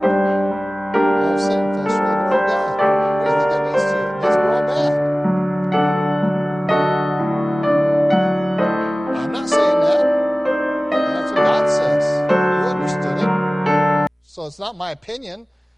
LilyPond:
<<
  \new Staff \with { instrumentName = "Grand piano" } { \time 6/8 \key d \phrygian \tempo 4. = 43 << { c''4 bes'4 a'8 c''8 | d''8 bes'8 c''8 d''4 r8 | fis''4 ees''4 d''8 fis''8 | ees''4 d''4 c''8 ees''8 |
d''4 c''4 bes'8 a'8 | } \\ { g'4 <d' g'>4. r8 | <g' a'>4. <fis' a'>4. | <a' d''>4 <fis' a'>4. r8 | <a' c''>4 a'4. r8 |
<fis' a'>4 <fis' a'>4. r8 | } >> }
  \new Staff \with { instrumentName = "Grand piano" } { \clef bass \time 6/8 \key d \phrygian g,8 g8 bes8 g8 bes8 g8 | d,8 d8 g8 d,8 d8 fis8 | d8 fis8 d8 a,8 d8 fis8 | a,8 c'8 ees'8 c'8 ees'8 c'8 |
d,8 d8 fis8 d8 fis8 d8 | }
>>